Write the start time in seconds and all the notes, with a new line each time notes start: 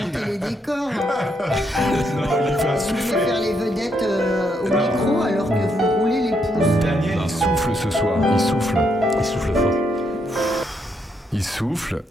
0.98 B4 G5
1.50 G4 E5
1.75 C3 B4 G5
1.79 B2 G3
2.30 A4 F5
2.59 G4 E5
3.12 F4 D5 E5
3.92 E4 C5
4.19 E4 B4
4.71 F#4 D5
4.93 B2
4.99 F#3 A3
5.06 D4
5.51 G#4 E5
5.79 A4 F#5
6.32 G#4 E5
6.55 E2 E3
6.60 G#3 G#4 D5
6.66 D4
7.41 B4 G#5
7.94 G#4 E5
8.15 A2 G3
8.23 B4 G5
8.27 C4
8.76 A4 F5
9.02 G4 E5
9.53 A3 C4 D4 F4 D5
10.36 E4 C5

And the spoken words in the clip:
montez les décors. Non, il va Vous voulez faire les vedettes euh, au Non. micro alors que vous roulez les pouces. Daniel, Non, il non. souffle ce soir. Il souffle. Il souffle fort. Il souffle.